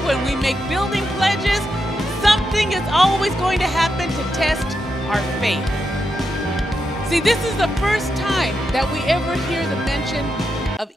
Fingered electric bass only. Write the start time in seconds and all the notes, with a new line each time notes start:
Already playing: C2
0.42 G2
0.67 C2
0.94 C2
1.20 G2
1.46 A1
1.72 A1
1.99 A1
2.26 G2
2.52 E2
2.78 A1
3.03 A1
3.30 A1
3.57 C2
3.81 C2
4.07 C2
4.62 G2
4.88 C2
5.14 C2
5.40 G2
5.68 G1
5.92 G1
6.19 G1
6.45 F2
6.72 D2
6.99 G1
7.24 G1
7.50 G1
7.77 C2
8.03 C2
8.29 C2
8.82 G2
9.07 C2
9.34 C2
9.61 G2
9.87 A1
10.14 A1
10.40 A1
10.66 G2